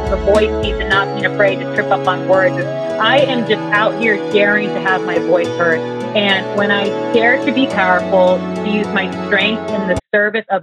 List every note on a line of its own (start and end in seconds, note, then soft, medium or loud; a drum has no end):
0.00 1.02 E3 medium
0.00 0.34 A3 medium
0.00 0.89 E4 medium
0.00 0.91 F#4 medium
0.00 0.89 C#5 medium
0.00 0.89 E5 medium
0.00 0.89 F#5 medium
0.06 0.60 D2 medium
0.06 0.63 C#4 medium
0.06 kick medium
0.35 0.97 A3 medium
0.35 0.88 A4 medium
0.35 snare loud
0.35 closed hi-hat medium
0.63 0.90 B1 medium
0.63 1.19 C#4 medium
0.63 kick loud
0.91 3.17 C#3 medium
0.91 3.15 C#3 medium
0.91 3.16 B3 medium
0.91 3.16 E4 medium
0.91 2.33 G#4 medium
0.91 1.52 B4 medium
0.91 3.15 C#5 medium
0.91 5.40 G#5 medium
1.20 1.75 C#4 soft
1.48 2.89 B3 soft
1.48 2.05 C#5 loud
1.76 2.60 C#4 medium
2.05 3.18 E3 medium
2.05 2.65 C#5 loud
2.33 3.18 G#4 soft
2.61 3.23 C#4 soft
2.61 3.21 E5 medium
2.90 3.74 B3 soft
3.17 5.42 E3 medium
3.17 5.75 E3 medium
3.17 7.66 B3 medium
3.17 5.42 F#4 medium
3.17 4.59 G#4 medium
3.17 5.42 D5 medium
3.17 3.77 D5 medium
3.46 4.02 D4 soft
3.75 4.31 B3 medium
3.75 4.05 C#5 medium
4.03 4.87 D4 medium
4.03 4.90 B4 medium
4.31 5.15 B3 medium
4.88 5.72 D4 soft
4.88 5.44 A4 medium
5.16 6.00 B3 soft
5.44 7.70 B2 medium
5.44 7.69 D4 medium
5.44 7.69 F#4 medium
5.44 9.93 A4 medium
5.44 6.85 A4 medium
5.44 6.04 B4 medium
5.44 7.68 C#5 medium
5.44 10.00 E5 medium
5.72 6.28 D4 soft
6.00 7.42 A3 medium
6.00 6.58 C#5 medium
6.29 7.12 D4 medium
6.58 8.83 E3 medium
6.58 7.73 C#5 loud
6.85 7.70 A4 medium
7.14 7.76 D4 soft
7.42 8.27 A3 medium
7.70 9.97 F#2 medium
7.70 9.95 F#3 medium
7.70 10.00 C#4 medium
7.70 9.11 F#4 medium
7.70 10.00 G#4 medium
7.70 8.56 E5 medium
7.99 8.55 C#4 medium
8.27 9.67 A3 medium
8.56 9.40 C#4 medium
8.84 10.00 E3 medium
9.12 9.97 F#4 medium
9.40 10.00 C#4 soft
9.68 10.00 A3 medium
9.96 10.00 C#2 loud
9.96 10.00 C#3 medium
9.96 kick medium
9.96 closed hi-hat medium